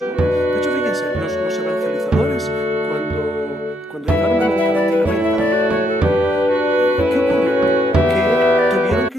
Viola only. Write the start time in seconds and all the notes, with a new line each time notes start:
Already playing: G4
0.18 F#4
1.15 F#4
2.13 F#4
4.07 E4
5.04 E4
5.52 F#4
6.02 G4
6.51 F#4
6.99 E4
7.47 F#4
7.96 G4
8.92 F#4